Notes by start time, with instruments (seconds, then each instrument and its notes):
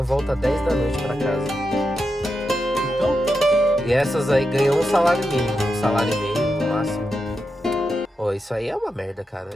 0.19 steel-string acoustic guitar G2
0.44 steel-string acoustic guitar G3 C4 D4
0.70 steel-string acoustic guitar G3 C4 D4
0.94 steel-string acoustic guitar D3
0.98 bouzouki G#4
1.20 steel-string acoustic guitar G3 C4 D4
1.46 steel-string acoustic guitar G2, bouzouki G4
1.71 steel-string acoustic guitar G3 C4 D4
1.96 steel-string acoustic guitar F2, bouzouki G#4
2.23 steel-string acoustic guitar G#3 C4 F4, bouzouki B4
2.48 steel-string acoustic guitar G#3 C4 F4, bouzouki C5
2.75 steel-string acoustic guitar C3, bouzouki C5
3.01 steel-string acoustic guitar G#3 C4 F4
3.27 steel-string acoustic guitar F2, bouzouki D5
3.35 bouzouki C5
3.41 bouzouki D5
3.51 steel-string acoustic guitar G#3 C4 F4
3.78 steel-string acoustic guitar C3
4.04 steel-string acoustic guitar G3 C4 D#4
4.29 steel-string acoustic guitar G3 C4 D#4
4.56 steel-string acoustic guitar G2, bouzouki G#4
4.65 bouzouki G#4
4.72 bouzouki G#4
4.80 steel-string acoustic guitar G3 C4 D#4, bouzouki G#4
4.89 bouzouki G#4
4.95 bouzouki G#4
5.05 steel-string acoustic guitar C3, bouzouki G4
5.15 bouzouki G4
5.22 bouzouki G4
5.31 steel-string acoustic guitar G3 C4 D#4, bouzouki G4
5.38 bouzouki G4
5.48 bouzouki G4
5.58 steel-string acoustic guitar G#2, bouzouki G#4
5.83 steel-string acoustic guitar G#3 C4 D#4
5.98 bouzouki B4
6.09 steel-string acoustic guitar G#3 C4 D#4, bouzouki C5
6.35 steel-string acoustic guitar D#3, bouzouki D5
6.60 steel-string acoustic guitar G#3 C4 D#4
6.87 steel-string acoustic guitar G#2
7.11 steel-string acoustic guitar G#3 C4 D#4
7.37 steel-string acoustic guitar F2
7.64 steel-string acoustic guitar G#3 C4 F4
7.89 steel-string acoustic guitar G#3 C4 F4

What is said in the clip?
volta 10 da noite pra casa. Então, E essas aí ganham um salário mínimo, um salário e meio no máximo. Ó, isso aí é uma merda, cara.